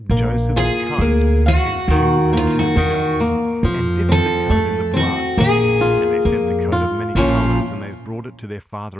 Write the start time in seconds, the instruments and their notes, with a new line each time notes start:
0.09 upright bass A#1, nylon-string guitar A#3
0.56 nylon-string guitar F4, twelve-string acoustic guitar G#4
0.98 upright bass D2, nylon-string guitar A#3
1.46 twelve-string acoustic guitar F#4, nylon-string guitar F5
1.88 upright bass D#2, nylon-string guitar D#3
2.33 nylon-string guitar A#3
2.37 twelve-string acoustic guitar F4
2.59 twelve-string acoustic guitar F#4
2.76 upright bass E2, nylon-string guitar D#3
3.20 nylon-string guitar A#3
3.63 upright bass F2, nylon-string guitar F3
4.09 nylon-string guitar C4, twelve-string acoustic guitar A4
4.49 upright bass F2, nylon-string guitar A3
4.94 nylon-string guitar C4, twelve-string acoustic guitar F#4
5.38 upright bass A#1, nylon-string guitar A#3, twelve-string acoustic guitar G#4
5.81 nylon-string guitar F4
6.25 upright bass F2, nylon-string guitar A#3
6.72 nylon-string guitar F4
7.15 upright bass A#1, nylon-string guitar A#2 F3 A#3 C#4, twelve-string acoustic guitar F4